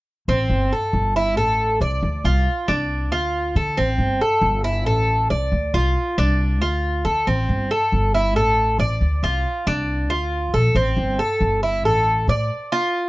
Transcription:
0.28 0.49 A1 medium
0.28 0.71 C4 medium
0.49 0.71 G1 medium
0.73 1.15 A4 medium
0.93 1.37 G1 medium
1.16 1.37 E4 medium
1.37 1.79 A1 medium
1.37 1.80 A4 medium
1.81 2.02 C2 medium
1.81 2.24 D5 medium
2.03 2.24 D2 medium
2.24 2.45 C2 medium
2.24 2.67 F4 medium
2.68 3.12 C2 medium
2.68 3.11 D4 medium
3.12 3.53 D2 medium
3.12 3.54 F4 medium
3.55 3.76 D3 medium
3.55 3.77 A4 medium
3.77 3.98 A1 medium
3.77 4.20 C4 medium
3.98 4.20 G1 medium
4.21 4.64 A4 medium
4.41 4.86 G1 medium
4.64 4.86 E4 medium
4.86 5.28 A1 medium
4.86 5.29 A4 medium
5.30 5.51 C2 medium
5.30 5.73 D5 medium
5.52 5.73 D2 medium
5.74 5.95 C2 medium
5.74 6.16 F4 medium
6.18 6.61 C2 medium
6.18 6.60 D4 medium
6.61 7.02 D2 medium
6.61 7.04 F4 medium
7.05 7.25 D3 medium
7.05 7.26 A4 medium
7.27 7.48 A1 medium
7.27 7.69 C4 medium
7.49 7.69 G1 medium
7.71 8.13 A4 medium
7.92 8.36 G1 medium
8.14 8.35 E4 medium
8.36 8.77 A1 medium
8.36 8.78 A4 medium
8.79 9.00 A1 medium
8.79 9.22 D5 medium
9.01 9.22 D2 medium
9.23 9.44 C2 medium
9.23 9.66 F4 medium
9.67 10.10 C2 medium
9.67 10.09 D4 medium
10.10 10.52 D2 medium
10.10 10.52 F4 medium
10.54 10.74 A#1 medium
10.54 10.75 A4 medium
10.75 10.96 A1 medium
10.75 11.18 C4 medium
10.97 11.18 G1 medium
11.19 11.61 A4 medium
11.40 11.85 G1 medium
11.63 11.84 E4 medium
11.85 12.26 A1 medium
11.85 12.27 A4 medium
12.28 12.49 A2 medium
12.28 12.71 D5 medium
12.72 13.09 F4 medium

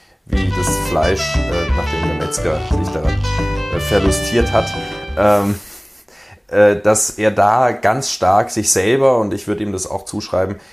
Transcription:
0.33 0.87 G1 loud
0.33 0.42 G4 medium
0.33 bombo low medium
0.33 cowbell medium
0.33 long guiro medium
0.51 0.82 B4 medium
0.67 0.91 D4 medium
0.67 0.91 G4 medium
0.67 0.91 B4 medium
0.67 bombo rim medium
0.67 high conga medium
0.67 short guiro medium
0.85 0.93 C5 medium
0.85 short guiro medium
1.01 1.29 D2 medium
1.01 1.10 D5 loud
1.01 cowbell medium
1.01 long guiro medium
1.19 1.50 E5 loud
1.34 1.48 B1 medium
1.34 1.59 D4 medium
1.34 1.59 G4 medium
1.34 1.59 D5 medium
1.34 bombo low medium
1.34 bombo rim medium
1.34 high conga medium
1.34 low timbale medium
1.34 short guiro medium
1.51 1.71 D5 loud
1.51 bombo rim medium
1.51 short guiro medium
1.69 2.23 D2 loud
1.69 1.86 B4 loud
1.69 bombo low medium
1.69 cowbell medium
1.69 long guiro medium
1.87 2.18 A4 medium
2.03 2.27 D4 medium
2.03 2.26 F#4 medium
2.03 2.27 A4 medium
2.03 bombo rim medium
2.03 high conga medium
2.03 short guiro medium
2.20 2.36 A4 loud
2.20 short guiro medium
2.37 2.64 A1 loud
2.37 2.55 D4 loud
2.37 cowbell medium
2.37 long guiro medium
2.53 2.70 F#4 loud
2.71 2.84 F#2 medium
2.71 2.94 D4 medium
2.71 2.94 F#4 medium
2.71 2.95 A4 loud
2.71 bombo low medium
2.71 bombo rim medium
2.71 high conga medium
2.71 low conga medium
2.71 low timbale medium
2.71 short guiro medium
2.87 bombo rim medium
2.87 short guiro medium
3.04 3.59 G1 loud
3.04 3.14 G4 medium
3.04 bombo low medium
3.04 cowbell medium
3.04 long guiro medium
3.24 3.54 B4 medium
3.38 3.62 D4 medium
3.38 3.62 G4 medium
3.38 3.62 B4 medium
3.38 bombo rim medium
3.38 high conga medium
3.38 short guiro medium
3.55 3.77 C5 medium
3.55 short guiro medium
3.72 3.99 D2 loud
3.72 cowbell medium
3.72 long guiro medium
3.76 3.99 D5 loud
4.00 4.08 E5 medium
4.05 4.20 B1 medium
4.05 4.30 D4 medium
4.05 4.30 G4 medium
4.05 4.40 D5 loud
4.05 4.30 D5 medium
4.05 bombo low medium
4.05 bombo rim medium
4.05 high conga medium
4.05 short guiro medium
4.23 short guiro medium
4.39 4.94 G1 medium
4.39 5.38 G5 loud
4.39 bombo low medium
4.39 cowbell medium
4.39 long guiro medium
4.58 high conga medium
4.58 low conga medium
4.73 4.98 D4 medium
4.73 4.93 F#4 medium
4.73 4.98 G4 medium
4.73 4.99 B4 medium
4.73 bombo rim medium
4.73 high conga medium
4.73 short guiro medium
4.91 5.24 G4 medium
4.91 high timbale loud
4.91 short guiro medium
5.08 5.35 D2 loud
5.08 cowbell medium
5.08 high timbale medium
5.08 long guiro medium
5.25 5.60 G4 loud
5.25 low timbale medium
5.41 5.56 B1 medium
5.41 5.65 D4 medium
5.41 5.66 G4 medium
5.41 5.66 B4 loud
5.41 bombo low medium
5.41 bombo rim medium
5.41 high conga medium
5.41 low conga medium
5.41 short guiro medium
5.59 5.76 B4 medium
5.59 bombo rim medium
5.59 low timbale medium
5.59 short guiro medium

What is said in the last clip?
wie das Fleisch, äh, nachdem der Metzger sich daran äh, verlustiert hat. Ähm, äh, dass er da ganz stark sich selber, und ich würde ihm das auch zuschreiben,